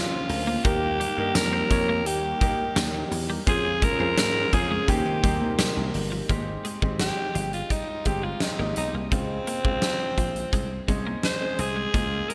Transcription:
Already playing: analog synth pad C#3 A#3 F4 C5, grand piano C4 C#4 F4 G4 G#4 A#4, analog polysynth C#4 F4 C5, alto saxophone F4
0.13 muted clean electric guitar stroke
0.29 slap bass D2, open hi-hat
0.47 clean electric guitar A#3
0.64 slap bass D#2, analog synth pad D#3 G3 G4, grand piano A#3 D#4 G4 A#4, clean electric guitar A#3, analog polysynth D#4 G4 A#4, alto saxophone G4, kick, closed hi-hat
1.00 clean electric guitar G3, closed hi-hat
1.17 slap bass G2, grand piano A#3 D#4 G4 A#4, muted clean electric guitar stroke
1.35 slap bass F2, alto saxophone A#4, snare, closed hi-hat, tambourine
1.53 clean electric guitar C4
1.70 slap bass F2, grand piano A#3 D#4 G4 C#5, muted clean electric guitar stroke, kick, closed hi-hat
1.89 clean electric guitar A#3
2.05 slap bass D#2, alto saxophone G4, closed hi-hat
2.40 clean electric guitar G3, grand piano A#3 D#4 G4 A#4, kick, closed hi-hat
2.76 slap bass D#2, clean electric guitar A#3, snare, closed hi-hat, tambourine
2.94 muted clean electric guitar stroke
3.11 slap bass E2, open hi-hat
3.30 clean electric guitar G3
3.46 slap bass F2, analog synth pad C#3 G#3 C#4 F4, grand piano C#4 F4 G#4 C5, analog polysynth F4 G#4 C#5, alto saxophone G#4, kick, closed hi-hat
3.65 muted clean electric guitar stroke
3.82 clean electric guitar G#3, alto saxophone A#4, kick, closed hi-hat
3.99 slap bass F2, clean electric guitar C4, grand piano C#4 F4 G#4 C5
4.17 slap bass G#2, clean electric guitar A#3, snare, closed hi-hat, tambourine
4.52 slap bass F2, grand piano C#4 F4 G#4 C5, alto saxophone G#4, muted clean electric guitar stroke, kick, closed hi-hat
4.71 clean electric guitar G#3
4.87 slap bass D#2, analog synth pad C3 G3 A#3 D#4, grand piano A#3 C4 D#4 G4, analog polysynth D#4 G4 A#4, alto saxophone G4, kick, closed hi-hat
5.05 slap bass D#3
5.23 slap bass D#2, clean electric guitar G3, grand piano A#3 C4 D#4 G4, kick, closed hi-hat
5.41 slap bass D#2
5.59 clean electric guitar G3, snare, closed hi-hat, tambourine
5.77 slap bass C2, muted clean electric guitar stroke
5.94 slap bass G1, open hi-hat
6.12 clean electric guitar F3
6.29 slap bass G#1, grand piano G#3 C4 D#4 G4, clean electric guitar A#3, kick, closed hi-hat
6.65 clean electric guitar G#3, closed hi-hat
6.82 slap bass G#1, grand piano G#3 C4 D#4 G4, muted clean electric guitar stroke, kick
6.99 alto saxophone G4, snare, closed hi-hat
7.35 slap bass G1, clean electric guitar F3, closed hi-hat
7.53 alto saxophone F4, closed hi-hat
7.70 clean electric guitar G3, alto saxophone D#4, kick, closed hi-hat
8.05 slap bass G1, grand piano G#3 C4 D#4 G4, alto saxophone G4, muted clean electric guitar stroke, kick, closed hi-hat
8.23 clean electric guitar G#3, alto saxophone F4
8.40 alto saxophone D#4, snare, closed hi-hat
8.58 slap bass G#1, grand piano G#3 C4 D#4 G4, clean electric guitar A#3
8.76 slap bass B1, alto saxophone D#4, muted clean electric guitar stroke, closed hi-hat
8.94 slap bass C2, clean electric guitar A#3
9.11 slap bass C#2, grand piano C#3 G#3 C4 F4, clean electric guitar C4, alto saxophone C4, kick, closed hi-hat
9.47 clean electric guitar A#3, closed hi-hat
9.64 slap bass C#2, grand piano C#3 G#3 C4 F4, muted clean electric guitar stroke, kick
9.82 snare, closed hi-hat
10.18 slap bass A#1, clean electric guitar F3, kick, closed hi-hat
10.36 closed hi-hat
10.53 slap bass C2, clean electric guitar G#3, kick, closed hi-hat
10.88 slap bass C2, grand piano G#3 C4 C#4 D#4, muted clean electric guitar stroke, kick, closed hi-hat
11.07 clean electric guitar A#3
11.23 alto saxophone C5, muted clean electric guitar stroke, snare, closed hi-hat
11.40 grand piano G#3 C4 C#4 G#4
11.59 slap bass C2, clean electric guitar C4, alto saxophone G#4, closed hi-hat
11.76 clean electric guitar G#3
11.93 slap bass C#2, grand piano G#3 A#3 C#4 F4, clean electric guitar A#3, kick, closed hi-hat
12.30 clean electric guitar G#3, alto saxophone A#4, closed hi-hat

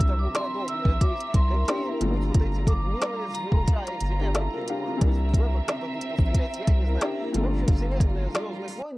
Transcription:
Already playing: analog synth bass C2, upright piano C3 E3 G3 A#3 D4, string section C4 E5 A#5, vibraphone E6
0.00 kick, closed hi-hat
0.19 vibraphone D6
0.35 vibraphone C6, cross-stick, snare, closed hi-hat
0.68 vibraphone E6, closed hi-hat
0.85 analog synth bass A#1, kick
1.01 vibraphone D6, kick, closed hi-hat
1.20 closed hi-hat
1.34 analog synth bass C2, vibraphone C6, kick, closed hi-hat
1.54 upright piano E4 A#4
1.68 upright piano D4 G4, cross-stick, snare, closed hi-hat
1.88 upright piano A#3 E4
1.99 analog synth bass G1, upright piano A#2 F3 G3 A3, string section G3 F4, closed hi-hat
2.04 upright piano C4
2.11 upright piano D4
2.34 analog synth bass G1, kick, closed hi-hat
2.67 vibraphone D6, kick, closed hi-hat
3.02 cross-stick, snare, closed hi-hat
3.34 vibraphone A#5, closed hi-hat
3.52 analog synth bass F1, kick
3.68 kick, closed hi-hat
3.87 snare, closed hi-hat
4.01 analog synth bass G1, closed hi-hat
4.20 upright piano D4 G4
4.34 upright piano E4 A4 E5, cross-stick, snare, closed hi-hat
4.53 upright piano F4 A#4
4.68 upright piano D4 G4 F5, closed hi-hat
4.87 upright piano C4 F4
4.97 upright piano C3 E3 G3 A#3
5.01 analog synth bass C2, string section C4 E5, upright piano D4, kick, closed hi-hat
5.34 kick, closed hi-hat
5.68 cross-stick, snare, closed hi-hat
6.01 closed hi-hat
6.19 analog synth bass A#1, kick
6.34 kick, closed hi-hat
6.54 closed hi-hat
6.67 analog synth bass C2, kick, closed hi-hat
6.86 upright piano E4 A#4
7.01 upright piano D4 G4, cross-stick, snare, closed hi-hat
7.21 upright piano A#3 E4
7.32 analog synth bass G1, upright piano A#2 F3 G3 A3, string section G3 F4, closed hi-hat
7.37 upright piano C4
7.43 upright piano D4
7.68 analog synth bass G1, kick, closed hi-hat
8.00 kick, closed hi-hat
8.35 cross-stick, snare, closed hi-hat
8.68 open hi-hat

